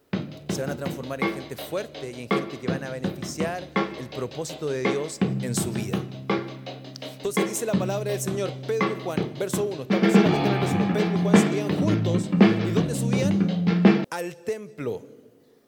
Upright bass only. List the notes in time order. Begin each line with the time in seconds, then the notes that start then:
0.13 D2
2.68 D2
5.21 C2
7.73 C2
10.26 D2
10.43 C2
10.70 G2
10.89 F2
11.33 D3
11.78 A1
12.14 D2
12.32 F2
12.41 A1
12.77 D2
12.94 C2
13.22 G2
13.40 F2
13.85 D3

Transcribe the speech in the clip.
se van a transformar en gente fuerte y en gente que van a beneficiar el propósito de Dios en su vida. Entonces dice la palabra del Señor, Pedro y Juan, verso 1, estamos solamente en el verso 1, Pedro y Juan subían juntos, ¿y dónde subían? Al templo.